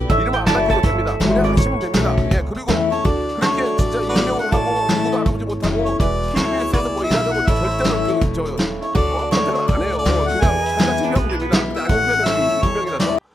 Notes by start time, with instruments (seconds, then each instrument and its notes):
0.00 steel-string acoustic guitar B3
0.09 upright bass A1, steel-string acoustic guitar A2, honky-tonk piano E4 A4 C#5, clean electric guitar E5, kick, closed hi-hat
0.33 clean electric guitar G5, closed hi-hat
0.46 upright bass F#1, steel-string acoustic guitar E3 A3 C#4 E4, pedal steel guitar E4 A4 D5, clean electric guitar A5, snare, closed hi-hat
0.69 steel-string acoustic guitar C#4 E4, pedal steel guitar C#5, clean electric guitar A5, kick, closed hi-hat
0.83 upright bass G1, steel-string acoustic guitar E2, clean electric guitar E5, kick, closed hi-hat
1.07 closed hi-hat
1.20 upright bass G#1, steel-string acoustic guitar E3 A3 C#4 E4, snare, closed hi-hat
1.43 steel-string acoustic guitar C#4 E4, clean electric guitar D5, closed hi-hat
1.57 upright bass A1, steel-string acoustic guitar A2, clean electric guitar C#5, kick, closed hi-hat
1.80 muted upright bass stroke, closed hi-hat
1.94 upright bass B1, steel-string acoustic guitar E3 A3 C#4 E4, snare, closed hi-hat
2.17 kick, closed hi-hat
2.31 upright bass C#2, steel-string acoustic guitar E2, kick, closed hi-hat
2.54 muted upright bass stroke, closed hi-hat
2.68 upright bass E2, steel-string acoustic guitar E3 A3 C#4 E4, honky-tonk piano E5, snare, closed hi-hat
2.90 steel-string acoustic guitar C#4 E4, harmonica C#5, honky-tonk piano A5, closed hi-hat
3.04 upright bass D2, steel-string acoustic guitar D3, honky-tonk piano D4 F#4 A4, harmonica D5, kick, closed hi-hat
3.29 closed hi-hat
3.41 steel-string acoustic guitar D3 A3 D4 F#4, pedal steel guitar C#4 F#4 A4, harmonica F#4 A4 C#5, snare, closed hi-hat
3.65 pedal steel guitar D4, closed hi-hat
3.78 upright bass A1, steel-string acoustic guitar A2, harmonica D5, kick, closed hi-hat
4.02 closed hi-hat
4.09 harmonica F#4 B4 D5
4.15 steel-string acoustic guitar D3 A3 D4 F#4, snare, closed hi-hat
4.38 steel-string acoustic guitar D4 F#4, harmonica F#5, closed hi-hat
4.51 upright bass A1, steel-string acoustic guitar A2, honky-tonk piano E4 A4 C#5, pedal steel guitar F#4 A4 D5, harmonica A5, kick, closed hi-hat
4.74 pedal steel guitar E4 C#5, closed hi-hat
4.89 steel-string acoustic guitar E3 A3 C#4 E4, snare, closed hi-hat
5.12 closed hi-hat
5.26 upright bass G#1, steel-string acoustic guitar E2, kick, closed hi-hat
5.49 closed hi-hat
5.62 upright bass F#1, steel-string acoustic guitar E3 A3 C#4 E4, snare, closed hi-hat
5.85 steel-string acoustic guitar C#4 E4, harmonica C#5, closed hi-hat
5.99 upright bass E1, steel-string acoustic guitar E2, honky-tonk piano E4 G#4 B4, harmonica D5, kick, closed hi-hat
6.23 closed hi-hat
6.35 upright bass D2, steel-string acoustic guitar E3 G#3 B3 E4, pedal steel guitar E4 A4 C#5, harmonica C#5, snare, closed hi-hat
6.57 steel-string acoustic guitar E4, pedal steel guitar G#4, closed hi-hat
6.62 steel-string acoustic guitar B3, pedal steel guitar B4
6.73 upright bass C#2, steel-string acoustic guitar B2, harmonica F#4 B4 D5, kick, closed hi-hat
6.97 closed hi-hat
7.04 harmonica E5
7.10 upright bass B1, steel-string acoustic guitar E3 G#3 B3 E4, snare, closed hi-hat
7.33 harmonica F#5, closed hi-hat
7.47 upright bass A1, steel-string acoustic guitar A2, honky-tonk piano E4 A4 C#5, pedal steel guitar E4 A4 B4, harmonica E5, kick, closed hi-hat
7.71 pedal steel guitar C#5, closed hi-hat
7.84 steel-string acoustic guitar E3 A3 C#4 E4, snare, closed hi-hat
8.08 closed hi-hat
8.21 upright bass E1, steel-string acoustic guitar B2, kick, closed hi-hat
8.45 closed hi-hat
8.58 steel-string acoustic guitar C#3, snare, closed hi-hat
8.81 honky-tonk piano E4 A4 C#5, harmonica C#5, closed hi-hat
8.95 upright bass D2, steel-string acoustic guitar D3, pedal steel guitar F#4 A4 C#5, honky-tonk piano F#4 A4 D5, harmonica D5, kick, closed hi-hat
9.18 pedal steel guitar D5, closed hi-hat
9.31 steel-string acoustic guitar D3 A3 D4 F#4, harmonica C#5, snare, closed hi-hat
9.54 harmonica C#5, closed hi-hat
9.67 upright bass C#2, steel-string acoustic guitar A2, harmonica D5, kick, closed hi-hat
9.92 closed hi-hat
9.99 harmonica D5
10.05 upright bass D2, steel-string acoustic guitar D3 A3 D4 F#4, snare, closed hi-hat
10.28 steel-string acoustic guitar D4 F#4, harmonica F#5, closed hi-hat
10.41 upright bass E2, steel-string acoustic guitar E2, honky-tonk piano E4 G#4 B4, pedal steel guitar G#4 A4 D5, harmonica G#5, kick, closed hi-hat
10.66 pedal steel guitar B4 E5, closed hi-hat
10.78 steel-string acoustic guitar E3 G#3 B3 E4, snare, closed hi-hat
11.03 clean electric guitar D4, closed hi-hat
11.15 upright bass B1, steel-string acoustic guitar B2, clean electric guitar B3, kick, closed hi-hat
11.29 clean electric guitar D4
11.39 clean electric guitar B3, closed hi-hat
11.52 steel-string acoustic guitar E3 G#3 B3 E4, snare, closed hi-hat
11.74 steel-string acoustic guitar B3 E4, harmonica E5, closed hi-hat
11.89 upright bass A1, steel-string acoustic guitar A2, honky-tonk piano E4 A4 C#5, harmonica F#5, kick, closed hi-hat
12.12 closed hi-hat
12.25 steel-string acoustic guitar E3 A3 C#4 E4, pedal steel guitar A4 C#5 E5, harmonica E5, snare, closed hi-hat
12.49 steel-string acoustic guitar C#4 E4, closed hi-hat
12.63 upright bass E2, steel-string acoustic guitar E2, harmonica C#5, kick, closed hi-hat
12.86 harmonica C#5, closed hi-hat
12.99 steel-string acoustic guitar E3 A3 C#4 E4, harmonica D5, snare, closed hi-hat